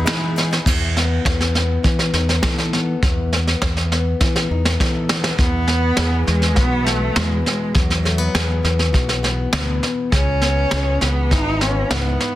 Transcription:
0.00 0.61 E2 medium
0.00 0.61 E3 medium
0.00 0.04 G#3 medium
0.00 0.05 E4 medium
0.00 0.32 E4 medium
0.00 0.06 B4 medium
0.00 0.68 D#5 medium
0.04 0.36 E3 medium
0.04 0.58 E3 medium
0.04 0.56 G#3 medium
0.04 0.35 G#3 medium
0.04 0.57 D#4 medium
0.04 0.36 D#4 medium
0.04 0.57 E4 medium
0.04 0.37 G#4 medium
0.04 0.57 B4 medium
0.04 snare loud
0.36 0.51 G#3 medium
0.36 0.51 B3 medium
0.36 0.51 D#4 medium
0.36 0.50 G#4 medium
0.36 snare soft
0.51 0.67 B3 soft
0.51 0.66 D#4 soft
0.51 0.66 G#4 soft
0.51 snare soft
0.65 3.02 E2 medium
0.65 1.18 E2 medium
0.65 kick loud
0.65 snare soft
0.65 crash medium
0.97 1.54 B3 soft
0.97 snare soft
1.25 1.77 E2 medium
1.25 1.83 E3 medium
1.25 kick medium
1.25 snare medium
1.41 snare soft
1.54 2.74 B3 soft
1.54 snare soft
1.83 3.61 E3 medium
1.83 2.10 E3 medium
1.83 kick medium
1.83 snare soft
1.99 snare soft
2.13 2.39 E2 medium
2.13 2.99 D#4 medium
2.13 snare soft
2.29 snare soft
2.43 2.95 E3 medium
2.43 2.99 A4 soft
2.43 kick medium
2.43 snare loud
2.58 snare soft
2.73 3.34 B3 soft
2.73 snare soft
3.03 5.37 E2 medium
3.03 3.54 E2 medium
3.03 kick loud
3.03 snare soft
3.33 3.91 B3 soft
3.33 snare soft
3.47 snare soft
3.62 4.13 E2 medium
3.62 kick medium
3.62 snare medium
3.77 snare soft
3.92 5.08 B3 soft
3.92 snare soft
4.20 6.25 E3 soft
4.20 4.47 E3 medium
4.20 kick medium
4.20 snare soft
4.36 snare soft
4.50 4.76 E2 medium
4.50 5.36 D#4 soft
4.65 snare medium
4.80 5.32 E3 medium
4.80 5.36 A4 soft
4.80 kick medium
4.80 snare medium
5.09 5.36 B3 medium
5.09 snare medium
5.24 snare medium
5.38 7.74 E2 medium
5.38 5.91 E2 medium
5.38 6.23 B3 medium
5.38 kick medium
5.38 snare soft
5.68 6.86 B3 soft
5.68 snare soft
5.97 6.24 E2 medium
5.97 8.07 G#4 medium
5.97 snare medium
6.27 6.57 E2 medium
6.27 8.63 E3 medium
6.27 6.57 G#3 medium
6.27 snare soft
6.42 snare soft
6.55 7.09 B1 medium
6.55 6.86 B3 medium
6.55 7.72 F#4 soft
6.55 kick medium
6.55 snare soft
6.85 7.18 A3 medium
6.85 8.03 B3 medium
6.85 snare soft
7.15 7.42 E2 medium
7.15 7.75 B2 soft
7.15 7.44 G#3 medium
7.15 snare medium
7.45 7.76 G#3 medium
7.45 snare soft
7.75 10.12 E2 medium
7.75 8.27 E2 medium
7.75 8.64 F#3 medium
7.75 kick medium
7.75 snare soft
7.90 snare soft
8.04 8.18 A3 soft
8.04 snare soft
8.18 9.22 B3 soft
8.35 8.61 E2 medium
8.35 10.73 G#4 medium
8.35 snare medium
8.63 8.94 E2 medium
8.63 11.00 E3 soft
8.63 snare soft
8.79 snare soft
8.93 9.46 B1 medium
8.93 10.08 F#4 medium
8.93 kick medium
8.93 snare soft
9.09 snare soft
9.23 10.16 B3 medium
9.23 snare soft
9.53 9.79 D2 medium
9.53 10.13 B2 medium
9.53 snare loud
9.83 snare soft
10.12 10.64 C#2 medium
10.12 11.02 C#3 medium
10.12 11.04 C#4 medium
10.12 kick medium
10.12 snare soft
10.42 11.61 B3 soft
10.42 snare soft
10.71 10.98 C#2 medium
10.71 12.35 G#4 medium
10.71 snare medium
11.01 11.33 C#2 medium
11.01 12.35 E3 soft
11.01 11.33 B3 medium
11.01 snare soft
11.31 11.83 G#1 loud
11.31 11.62 D#4 medium
11.31 12.35 E4 medium
11.31 kick medium
11.31 snare soft
11.60 12.35 B3 medium
11.60 11.93 C#4 medium
11.60 snare soft
11.90 12.16 C#2 medium
11.90 12.35 G#2 soft
11.90 12.35 B3 medium
11.90 snare loud
12.20 snare soft

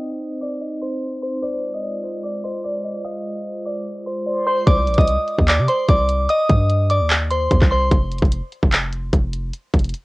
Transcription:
0.00 1.39 C4 medium
0.00 1.39 D#4 medium
0.00 1.39 C5 medium
0.00 0.38 D#5 medium
0.00 0.57 G5 loud
0.00 0.38 D#6 loud
0.41 0.58 D5 medium
0.41 0.57 D6 medium
0.61 1.39 D#5 medium
0.82 1.20 C5 medium
0.82 1.20 C6 medium
1.22 1.39 C5 medium
1.22 1.38 C6 medium
1.43 4.64 G#3 medium
1.43 4.64 F4 medium
1.43 4.64 C5 medium
1.43 1.81 C5 loud
1.43 1.72 D5 medium
1.43 1.72 D6 loud
1.74 2.21 D#5 medium
1.74 2.21 D#6 medium
1.83 2.02 D5 medium
2.03 2.41 C5 medium
2.23 2.40 D5 medium
2.23 2.40 D6 medium
2.44 2.60 C5 medium
2.44 2.63 D#5 medium
2.44 2.60 C6 medium
2.64 2.84 D5 medium
2.64 3.03 D5 medium
2.64 3.02 D6 medium
2.85 3.04 D#5 medium
3.04 3.62 D#5 medium
3.04 4.22 F5 loud
3.04 3.62 D#6 loud
3.65 3.82 D5 medium
3.65 3.81 D6 medium
4.06 4.45 C5 medium
4.06 4.44 C6 medium
4.26 4.46 D5 medium
4.47 4.66 C5 medium
4.47 4.63 C5 medium
4.47 4.63 C6 medium
4.67 4.89 C2 loud
4.67 4.96 D5 medium
4.67 4.96 D6 medium
4.67 kick loud
4.67 closed hi-hat medium
4.87 4.97 A#1 loud
4.87 closed hi-hat medium
4.94 5.17 C2 loud
4.94 5.45 D#6 medium
4.94 kick loud
4.94 closed hi-hat medium
4.98 5.45 D#5 medium
4.98 closed hi-hat medium
5.07 closed hi-hat medium
5.28 closed hi-hat medium
5.38 5.60 D#2 loud
5.38 kick medium
5.48 5.65 D5 medium
5.48 5.64 D6 medium
5.48 clap loud
5.48 closed hi-hat medium
5.59 5.68 C3 loud
5.68 5.85 C5 medium
5.68 5.84 C6 medium
5.68 closed hi-hat medium
5.88 6.27 C2 loud
5.88 6.27 D5 medium
5.88 6.27 D6 medium
5.88 kick loud
5.88 closed hi-hat medium
6.09 closed hi-hat medium
6.29 6.87 D#5 medium
6.29 6.86 D#6 loud
6.29 closed hi-hat medium
6.49 7.02 G2 loud
6.49 kick medium
6.49 closed hi-hat medium
6.70 closed hi-hat medium
6.90 7.06 D5 medium
6.90 7.06 D6 medium
6.90 closed hi-hat medium
7.01 7.48 D#2 loud
7.10 clap loud
7.10 closed hi-hat medium
7.30 7.69 C5 medium
7.30 7.69 C6 medium
7.30 closed hi-hat medium
7.51 7.61 D#2 loud
7.51 kick loud
7.51 closed hi-hat medium
7.61 7.90 C2 loud
7.61 kick loud
7.61 clap medium
7.71 7.87 C5 medium
7.71 7.87 C6 medium
7.91 8.21 F1 loud
7.91 kick loud
7.91 closed hi-hat medium
8.12 closed hi-hat medium
8.18 8.42 F1 loud
8.18 kick loud
8.18 closed hi-hat medium
8.25 closed hi-hat medium
8.32 closed hi-hat medium
8.52 closed hi-hat medium
8.63 9.11 F1 loud
8.63 kick medium
8.72 clap loud
8.72 closed hi-hat medium
8.93 closed hi-hat medium
9.13 9.52 F1 loud
9.13 kick loud
9.13 closed hi-hat medium
9.33 closed hi-hat medium
9.53 closed hi-hat medium
9.74 9.93 F1 loud
9.74 kick medium
9.74 closed hi-hat medium
9.79 closed hi-hat medium
9.84 closed hi-hat medium
9.89 closed hi-hat medium
9.94 closed hi-hat medium

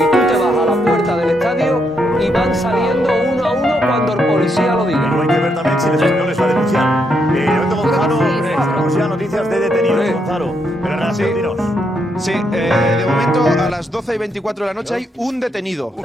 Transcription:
0.00 0.10 D#4 medium
0.00 0.12 A#4 medium
0.13 0.31 C#4 medium
0.13 0.85 F#4 medium
0.31 0.49 B3 medium
0.50 0.68 A#3 medium
0.68 0.86 G#3 medium
0.87 1.59 F3 medium
0.87 1.10 G#4 medium
1.23 1.41 B4 medium
1.41 1.60 C#5 medium
1.61 1.84 D#3 medium
1.61 1.84 D#5 medium
1.97 2.21 F3 medium
1.97 2.16 A#4 medium
2.16 2.34 B4 medium
2.35 3.78 F#3 medium
2.35 2.58 C#5 medium
2.72 2.90 A#4 medium
2.90 3.08 B4 medium
3.09 3.31 C#5 medium
3.45 3.63 D#5 medium
3.64 3.81 F5 medium
3.82 4.05 B2 medium
3.82 4.05 D#5 medium
4.19 4.37 D#3 medium
4.19 4.42 C#5 medium
4.38 4.55 F3 medium
4.57 4.79 F#3 medium
4.57 5.27 D#5 medium
4.93 5.10 C#3 medium
5.11 5.28 D#3 medium
5.29 5.51 F3 medium
5.29 5.51 F5 medium
5.65 5.83 C#3 medium
5.65 5.88 D#5 medium
5.83 6.01 D#3 medium
6.02 6.24 F3 medium
6.02 6.25 C#5 medium
6.38 6.56 F#3 medium
6.38 6.61 B4 medium
6.56 6.74 G#3 medium
6.75 6.97 C3 medium
6.75 6.97 C5 medium
7.10 7.29 D#3 medium
7.10 7.33 A#4 medium
7.29 7.47 F3 medium
7.47 7.70 F#3 medium
7.47 7.70 G#4 medium
7.84 8.02 C#3 medium
7.84 8.07 A#4 medium
8.02 8.20 D#3 medium
8.20 8.44 F3 medium
8.20 9.66 C5 medium
8.57 8.76 C#3 medium
8.77 8.95 D#3 medium
8.95 9.18 F3 medium
9.33 9.51 A3 medium
9.52 9.69 A#3 medium
9.71 9.89 A#3 medium
9.71 12.30 C#5 medium
9.89 10.07 G#3 medium
10.08 10.26 F#3 medium
10.28 10.45 F3 soft
10.45 10.63 D#3 soft
10.64 10.82 F3 medium
10.83 11.01 F#3 medium
11.02 11.20 G#3 medium
11.21 11.44 A#3 medium
11.58 11.77 G#3 medium
11.77 11.95 F#3 medium
11.96 12.14 F3 medium
12.15 12.33 F#3 soft
12.34 12.52 G#3 medium
12.52 12.70 A#3 medium
12.71 12.94 A#2 medium
12.71 13.43 C#5 medium
13.08 13.26 C#3 medium
13.27 13.45 D#3 medium
13.46 13.69 F3 medium
13.46 13.69 D#5 medium

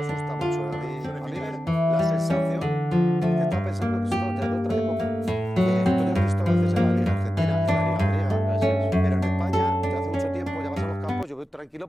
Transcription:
0.00 1.63 D3 soft
0.09 0.71 D4 soft
0.41 0.91 F4 medium
0.72 1.34 D4 soft
1.04 1.67 C4 soft
1.36 1.67 D4 soft
1.67 2.58 E3 soft
1.99 2.29 G3 soft
2.30 2.57 G3 soft
2.30 2.58 C#4 medium
2.61 3.48 D3 medium
2.91 3.20 F3 soft
3.21 3.48 F3 soft
3.21 3.48 A3 medium
3.51 5.24 G2 medium
3.82 4.41 A#3 medium
4.12 4.59 G4 medium
4.42 4.98 A#3 medium
4.70 5.28 A3 soft
4.99 5.28 A#3 soft
5.28 6.13 A2 medium
5.56 5.85 F#3 medium
5.86 6.12 F#3 soft
5.86 6.12 C4 medium
6.15 7.03 G2 medium
6.46 6.75 F3 medium
6.76 7.03 F3 soft
6.76 7.03 A#3 medium
7.06 7.95 G2 medium
7.37 7.66 E3 medium
7.67 7.95 E3 medium
7.67 7.96 D4 medium
7.99 8.89 G2 medium
8.30 8.60 A3 medium
8.61 8.88 A3 soft
8.61 8.89 C#4 medium
8.92 10.73 F#2 medium
9.22 9.82 D4 medium
9.53 10.02 A4 medium
9.83 10.45 D4 medium
10.14 10.76 C#4 soft
10.46 10.77 D4 soft
10.76 11.23 G2 medium
11.09 11.23 B3 soft

